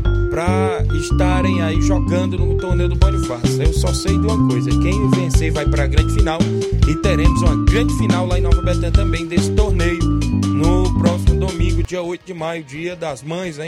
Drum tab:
HH |--------------|xxxxxxxxxxxxxx|xxxxxxxxxxxxxx|xxxxxxxxxxxxxx|
SD |--------------|-oo-------ooo-|--ooo--o--o---|--oo---o--o-o-|
BD |--------------|o--o-------o--|oo--o-ooo---o-|o--o-------o--|